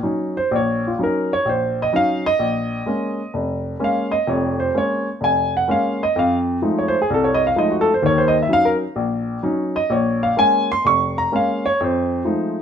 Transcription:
upright piano
0.03 F#3 C#4 D#4
0.37 C5
0.51 A#1
0.56 C#5
0.87 F4
0.99 F#3 C#4 D#4
1.03 A#4
1.33 C#5
1.45 A#1 C5
1.82 D#5
1.93 F#3 C#4 D#4 F5
2.26 D#5
2.39 A#1
2.86 G#3 A#3 C#4
3.34 F1
3.79 G#3 A#3 C#4
3.84 F5
4.11 D#5
4.27 F1 F2 C#5
4.60 C5
4.74 G#3 A#3 C#4 C#5
5.21 F1 G#5
5.57 F#5
5.68 G#3 A#3 C#4 F5
6.03 D#5
6.16 F2 F5
6.62 F3 G#3 A3 D#4
6.79 C#5
6.88 C5
7.02 G#4
7.10 C2 A4
7.24 C#5
7.34 D#5
7.47 F5
7.56 F3 G#3 A3 D#4 D#5
7.71 F#4
7.81 A4
7.94 C5
8.02 D#2 D#3 C#5
8.18 C5
8.28 D#5
8.42 E5
8.48 F#3 C#4 D#4
8.53 F5
8.65 A#4
8.96 A#1
9.43 F#3 C#4 D#4
9.76 D#5
9.90 A#1 C#5
10.23 F5
10.37 G#3 A#3 C#4 G#5
10.72 C6
10.85 F1 C#6
11.18 A#5
11.32 G#3 A#3 C#4
11.36 F5
11.66 C#5
11.80 F2 C5
12.25 F3 G#3 A3 D#4

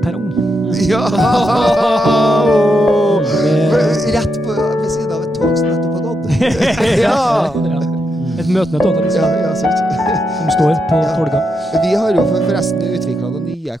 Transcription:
grand piano
Already playing: B2 F#3 D4 B4
0.36 B2 F#3 D4
1.18 F#5
1.61 D5
2.05 D3 A3 F#4
2.46 D5
2.88 C#5
3.30 D3 A3 F#4 D5
3.73 D5
4.57 A4
5.41 E3 B3 E4 B4
7.54 E3 B3 E4
8.80 F#3 A3 E4 C#5
9.22 E5
9.64 F#5
9.99 A5
10.06 G#5
10.48 F#5
10.91 E5
11.33 E5
11.74 E5
12.18 B2 F#3 D4 C#5

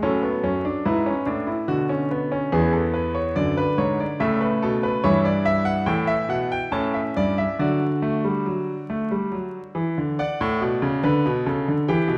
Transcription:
grand piano
0.03 A2 F#3 C#4 A4
0.23 B3
0.43 F#2 C#4
0.65 D4
0.85 G#2 E4 B4
1.06 C#4
1.26 A2 D4
1.47 E4
1.68 B2 D3 F#4
1.89 C#4
2.11 B3
2.32 C#4
2.52 E2 E3 B3 G#4
2.73 A4
2.94 B4
3.15 C#5
3.36 F#2 D3 D5
3.57 B4
3.78 G#2 C#5
4.00 D5
4.20 A2 C#3 A3 E5
4.41 B4
4.62 B2 A4
4.83 B4
5.04 G2 E3 E4 C#5
5.25 D5
5.46 E5
5.65 F#5
5.86 A2 E3 G5
6.07 E5
6.29 B2 F#5
6.52 G5
6.72 A2 C#4 A5
6.94 E5
7.17 G2 D5
7.38 E5
7.59 D3 F#3 F#4 D5
8.02 A3
8.24 G3
8.46 F#3
8.90 A3
9.11 G3
9.32 F#3
9.75 E3
9.98 D3
10.19 D5 F#5
10.41 A2
10.61 B2
10.82 C#3
11.04 D3 B4
11.26 B2
11.46 C#3 A4
11.68 D3
11.88 E3 G4 G5
12.08 B2

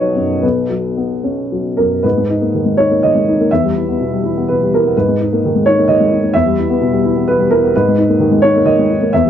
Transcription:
upright piano
Already playing: B1 F#3 B3 D#4 F#4 B4 C#5 D#5
0.16 F#2
0.42 B1 B4
0.70 F#3
0.97 B3
1.24 C#4
1.52 F#3
1.77 F#2 A#4
2.03 G#2 B4
2.17 G#3
2.29 D#4
2.42 A#3
2.55 D#3
2.65 G#3
2.77 D#4 C#5
2.91 A#3
3.03 D#3 D#5
3.15 G#3
3.29 D#4
3.40 A#3
3.51 E2 E5
3.64 G3
3.76 E4
3.89 B3
4.00 B2
4.13 G3
4.24 E4
4.37 B3
4.48 B2 B4
4.63 G3
4.74 E4 A#4
4.87 B3
4.97 G#2 B4
5.08 G#3
5.21 D#4
5.33 A#3
5.45 D#3
5.56 G#3
5.66 D#4 C#5
5.78 A#3
5.88 D#3 D#5
6.00 G#3
6.12 D#4
6.23 A#3
6.34 E2 E5
6.46 G3
6.58 E4
6.70 B3
6.81 B2
6.92 G3
7.04 E4
7.17 B3
7.28 B2 B4
7.39 G3
7.51 E4 A#4
7.63 B3
7.76 G#2 B4
7.88 G#3
7.98 D#4
8.09 A#3
8.20 D#3
8.32 G#3
8.42 D#4 C#5
8.56 A#3
8.66 D#3 D#5
8.79 G#3
8.90 D#4
9.02 A#3
9.13 E2 E5
9.25 G3

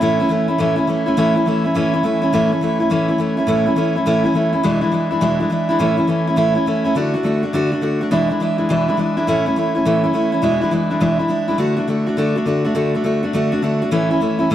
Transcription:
steel-string acoustic guitar
0.01 A2 E3 A3 C#4 E4
0.20 A3 C#4 E4
0.29 E3 A3 C#4 E4
0.48 A3 C#4 E4
0.58 A2 E3 A3 C#4 E4
0.76 A3 C#4 E4
0.87 E3 A3 C#4 E4
1.06 A3 C#4 E4
1.17 A2 E3 A3 C#4 E4
1.36 A3 C#4 E4
1.46 E3 A3 C#4 E4
1.64 A3 C#4 E4
1.75 A2 E3 A3 C#4 E4
1.94 A3 C#4 E4
2.03 E3 A3 C#4 E4
2.22 A3 C#4 E4
2.33 A2 E3 A3 C#4 E4
2.52 A3 C#4 E4
2.61 E3 A3 C#4 E4
2.80 A3 C#4 E4
2.90 A2 E3 A3 C#4 E4
3.08 A3 C#4 E4
3.18 E3 A3 C#4 E4
3.37 A3 C#4 E4
3.47 A2 E3 A3 C#4 E4
3.66 A3 C#4 E4
3.76 E3 A3 C#4 E4
3.96 A3 C#4 E4
4.06 A2 E3 A3 C#4 E4
4.24 A3 C#4 E4
4.34 E3 A3 C#4 E4
4.53 A3 C#4 E4
4.63 E2 B2 E3 G#3 D4 E4
4.81 E3 G#3 D4 E4
4.92 E3 G#3 D4 E4
5.11 E3 G#3 D4 E4
5.21 E2 B2 E3 G#3 D4 E4
5.40 E3 G#3 D4 E4
5.50 E3 G#3 D4 E4
5.69 E3 G#3 D4 E4
5.79 A2 E3 A3 C#4 E4
5.97 A3 C#4 E4
6.07 E3 A3 C#4 E4
6.27 A3 C#4 E4
6.36 A2 E3 A3 C#4 E4
6.55 A3 C#4 E4
6.66 E3 A3 C#4 E4
6.84 A3 C#4 E4
6.95 D3 A3 D4 F#4
7.14 A3 D4 F#4
7.23 D3 A3 D4 F#4
7.43 A3 D4 F#4
7.53 D3 A3 D4 F#4
7.72 A3 D4 F#4
7.81 D3 A3 D4 F#4
8.01 A3 D4 F#4
8.11 E2 B2 E3 G#3 D4 E4
8.30 E3 G#3 D4 E4
8.40 E3 G#3 D4 E4
8.58 E3 G#3 D4 E4
8.69 E2 B2 E3 G#3 D4 E4
8.88 E3 G#3 D4 E4
8.97 E3 G#3 D4 E4
9.17 E3 G#3 D4 E4
9.27 A2 E3 A3 C#4 E4
9.46 A3 C#4 E4
9.56 E3 A3 C#4 E4
9.75 A3 C#4 E4
9.85 A2 E3 A3 C#4 E4
10.03 A3 C#4 E4
10.13 E3 A3 C#4 E4
10.32 A3 C#4 E4
10.42 E2 B2 E3 G#3 D4 E4
10.61 E3 G#3 D4 E4
10.71 E3 G#3 D4 E4
10.90 E3 G#3 D4 E4
11.00 E2 B2 E3 G#3 D4 E4
11.19 E3 G#3 D4 E4
11.28 E3 G#3 D4 E4
11.48 E3 G#3 D4 E4
11.58 D3 A3 D4 F#4
11.76 A3 D4 F#4
11.88 D3 A3 D4 F#4
12.06 A3 D4 F#4
12.17 D3 A3 D4 F#4
12.35 A3 D4 F#4
12.46 D3 A3 D4 F#4
12.64 A3 D4 F#4
12.75 D3 A3 D4 F#4
12.94 A3 D4 F#4
13.04 D3 A3 D4 F#4
13.23 A3 D4 F#4
13.33 D3 A3 D4 F#4
13.52 A3 D4 F#4
13.62 D3 A3 D4 F#4
13.82 A3 D4 F#4
13.91 A2 E3 A3 C#4 E4
14.10 A3 C#4 E4
14.21 E3 A3 C#4 E4
14.39 A3 C#4 E4
14.50 A2 E3 A3 C#4

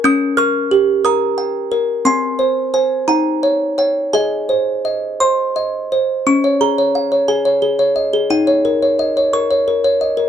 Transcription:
music box
0.04 C#4 D#6 G6
0.37 A#4 C#6 F6
0.71 G4
1.05 A#4 A#5 D#6
1.38 G5
1.72 A#4
2.05 C4 G#5 C6
2.39 C5
2.74 C5 G#5
3.08 D#4 G5 A#5
3.43 C#5
3.78 C#5 G5
4.13 G#4 D#5 G#5
4.49 C5
4.85 D#5
5.20 C5 C6
5.56 D#5
5.92 C5
6.27 C#4 C#6
6.44 C#5
6.61 G#4 A#5
6.78 C#5
6.95 F5
7.12 C#5
7.28 G#4 G#5
7.45 C#5
7.62 G#4
7.79 C#5
7.96 D#5
8.13 G#4
8.30 D#4 G5
8.47 C#5
8.65 A#4
8.82 C#5
8.99 D#5
9.17 C#5
9.33 A#4 C#6
9.51 C#5
9.68 A#4
9.84 C#5
10.01 D#5
10.17 A#4

